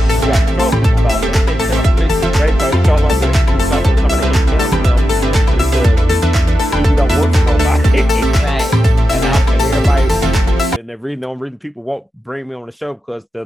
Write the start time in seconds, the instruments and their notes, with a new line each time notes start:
Already playing: detuned saw bass A1, supersaw synth A3 C4 G4, synth pluck C4 G4 A4 E5, impact
0.09 synth arpeggio sound A4, open hi-hat
0.22 detuned saw bass A1, synth pluck C4 G4 A4 E5, closed hi-hat
0.34 synth arpeggio sound E5, kick, clap, closed hi-hat
0.47 synth pluck C4 G4 A4 E5, closed hi-hat
0.59 synth arpeggio sound A4, open hi-hat
0.72 detuned saw bass A2, synth pluck C4 G4 A4 G5, closed hi-hat, high conga, high woodblock
0.84 synth pluck C4 G4 A4 E5, synth arpeggio sound A4, kick, closed hi-hat
0.97 synth pluck C4 G4 A4 E5, closed hi-hat
1.09 detuned saw bass E1, synth arpeggio sound E5, open hi-hat
1.22 synth pluck C4 G4 A4 E5, closed hi-hat
1.34 synth arpeggio sound A4, kick, clap, closed hi-hat
1.47 detuned saw bass A1, synth pluck C4 G4 A4 E5, closed hi-hat, high woodblock
1.59 synth arpeggio sound A4, open hi-hat
1.72 synth pluck C4 G4 A4 E5
1.84 detuned saw bass F1, supersaw synth F3 E4 A4, synth pluck C4 F4 A4 E5, synth arpeggio sound E5, kick, closed hi-hat
1.97 synth pluck C4 F4 A4 E5, closed hi-hat, cowbell
2.09 synth arpeggio sound A4, open hi-hat, high conga
2.22 detuned saw bass F1, synth pluck C4 F4 A4 E5, closed hi-hat, high conga
2.34 synth arpeggio sound A4, kick, clap, closed hi-hat
2.47 synth pluck C4 F4 A4 E5, closed hi-hat
2.60 synth arpeggio sound E5, open hi-hat
2.72 detuned saw bass F2, synth pluck C4 F4 A4 F5, closed hi-hat, high woodblock
2.84 synth pluck C4 F4 A4 E5, synth arpeggio sound A4, kick, closed hi-hat
2.97 synth pluck C4 F4 A4 E5, closed hi-hat
3.10 detuned saw bass C2, synth arpeggio sound A4, open hi-hat
3.22 synth pluck C4 F4 A4 E5, closed hi-hat, cowbell
3.34 synth arpeggio sound E5, kick, clap, closed hi-hat
3.47 detuned saw bass F1, synth pluck C4 F4 A4 E5, closed hi-hat, high woodblock
3.59 synth arpeggio sound A4, open hi-hat
3.72 synth pluck C4 F4 A4 E5
3.84 detuned saw bass C2, supersaw synth C3 G3 B3 D4, synth pluck C4 G4 B4 E5, synth arpeggio sound A4, kick, closed hi-hat
3.97 synth pluck C4 G4 B4 E5, closed hi-hat, cowbell
4.09 synth arpeggio sound E5, open hi-hat
4.22 detuned saw bass C2, synth pluck C4 G4 B4 E5, closed hi-hat
4.34 synth arpeggio sound A4, kick, clap, closed hi-hat
4.47 synth pluck C4 G4 B4 E5, closed hi-hat
4.59 synth arpeggio sound A4, open hi-hat
4.72 detuned saw bass G1, synth pluck C4 G4 B4 G5, high conga, high woodblock
4.84 synth pluck C4 G4 B4 E5, synth arpeggio sound E5, kick, closed hi-hat
4.97 synth pluck C4 G4 B4 E5, closed hi-hat
5.09 detuned saw bass G1, synth arpeggio sound A4, open hi-hat
5.22 synth pluck C4 G4 B4 E5, closed hi-hat
5.34 synth arpeggio sound A4, kick, clap, closed hi-hat
5.47 detuned saw bass C2, synth pluck C4 G4 B4 E5, closed hi-hat, high woodblock
5.59 synth arpeggio sound E5, open hi-hat
5.72 synth pluck C4 G4 B4 E5
5.84 detuned saw bass E2, supersaw synth A3 D4, synth pluck D4 A4 B4 E5, synth arpeggio sound A4, kick, closed hi-hat
5.97 synth pluck D4 A4 B4 E5, closed hi-hat, cowbell
6.09 synth arpeggio sound A4, open hi-hat, high conga
6.22 detuned saw bass E2, synth pluck D4 A4 B4 E5, closed hi-hat, high conga
6.34 synth arpeggio sound E5, kick, clap, closed hi-hat
6.47 synth pluck D4 A4 B4 E5, closed hi-hat
6.59 synth arpeggio sound A4, open hi-hat
6.72 detuned saw bass E1, synth pluck D4 A4 B4 G5, closed hi-hat, high woodblock
6.84 synth pluck D4 A4 B4 E5, synth arpeggio sound A4, kick, closed hi-hat
6.97 synth pluck D4 A4 B4 E5, closed hi-hat
7.09 detuned saw bass E2, synth pluck D4 A4 B4 E5, synth arpeggio sound E5, open hi-hat
7.22 closed hi-hat, cowbell
7.34 synth pluck D4 A4 B4 G5, synth arpeggio sound A4, kick, clap, closed hi-hat
7.47 detuned saw bass D2, synth pluck D4 A4 B4 A5, closed hi-hat, high woodblock
7.59 synth pluck D4 A4 B4 E5, synth arpeggio sound A4, open hi-hat
7.84 detuned saw bass A1, synth pluck C4 G4 A4 E5, supersaw synth C4 G4, synth arpeggio sound A4, kick, closed hi-hat, tambourine
7.97 synth pluck C4 G4 A4 E5, closed hi-hat, tambourine, cowbell
8.09 synth arpeggio sound A4, open hi-hat, tambourine
8.22 detuned saw bass A1, synth pluck C4 G4 A4 E5, closed hi-hat, tambourine
8.34 synth arpeggio sound E5, kick, clap, closed hi-hat, tambourine
8.47 synth pluck C4 G4 A4 E5, closed hi-hat
8.59 synth arpeggio sound A4, open hi-hat, tambourine
8.72 detuned saw bass A2, synth pluck C4 G4 A4 G5, closed hi-hat, tambourine, high conga, high woodblock
8.84 synth pluck C4 G4 A4 E5, synth arpeggio sound A4, kick, closed hi-hat, tambourine
8.97 synth pluck C4 G4 A4 E5, closed hi-hat
9.09 detuned saw bass E1, synth arpeggio sound E5, open hi-hat, tambourine
9.22 synth pluck C4 G4 A4 E5, closed hi-hat, tambourine
9.34 synth arpeggio sound A4, kick, clap, closed hi-hat, tambourine
9.47 detuned saw bass A1, synth pluck C4 G4 A4 E5, closed hi-hat, high woodblock
9.59 synth arpeggio sound A4, open hi-hat, tambourine
9.72 synth pluck C4 G4 A4 E5
9.84 detuned saw bass F1, supersaw synth F3 E4 A4, synth pluck C4 F4 A4 E5, synth arpeggio sound E5, kick, closed hi-hat, tambourine
9.97 synth pluck C4 F4 A4 E5, closed hi-hat, tambourine, cowbell
10.09 synth arpeggio sound A4, open hi-hat, tambourine, high conga
10.22 detuned saw bass F1, synth pluck C4 F4 A4 E5, closed hi-hat, tambourine, high conga
10.34 synth arpeggio sound A4, kick, clap, closed hi-hat, tambourine
10.47 synth pluck C4 F4 A4 E5, closed hi-hat
10.59 synth arpeggio sound E5, open hi-hat, tambourine
10.72 detuned saw bass F2, synth pluck C4 F4 A4 F5, closed hi-hat, tambourine, high woodblock